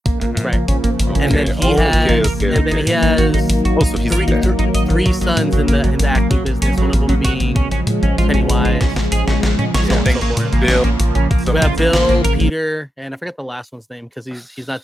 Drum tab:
CC |----------------|----------------|----------------|----------------|
HH |xxxxxxxxxxxxxxxx|xxxxxxxxxxxxxxxx|xxxxxxxxxxxxxxxx|xxxxxxxxxxxxxxxx|
SD |----------------|----------------|----------------|--------oo-oo-oo|
BD |o-------o-----o-|o-------o-------|o-------o-----o-|o-------o-------|

CC |x---------------|
HH |xxxxxxxxxxxxxxxx|
SD |----o-------o---|
BD |o-------o-o-----|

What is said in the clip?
Mhm. right? Okay. And then he okay, has, okay, and then he okay. has Oh, so he's three th- three sons in the in the acting business. One of them being Pennywise, Mhm. so I on and so forth. Bill. we have Bill, Peter, and I forget the last one's name because he's he's not